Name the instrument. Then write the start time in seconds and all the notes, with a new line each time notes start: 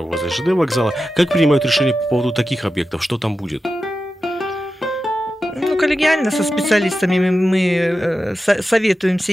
hollow-body jazz guitar
0.13 C5
0.31 A#4
0.72 C5
0.90 D5
0.99 D#5
1.31 D5
1.77 D5
3.65 F4
3.83 G4
4.23 F4
4.40 G4
4.82 C5
5.04 A4
5.42 F4
5.62 F#4
6.03 G4
6.32 D4
6.52 D4
6.64 D#4
6.82 F4
6.92 G4
7.10 F#4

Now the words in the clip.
возле ЖД вокзала. Как принимают решение по поводу таких объектов? Что там будет? Ну, коллегиально со специалистами мы э, советуемся,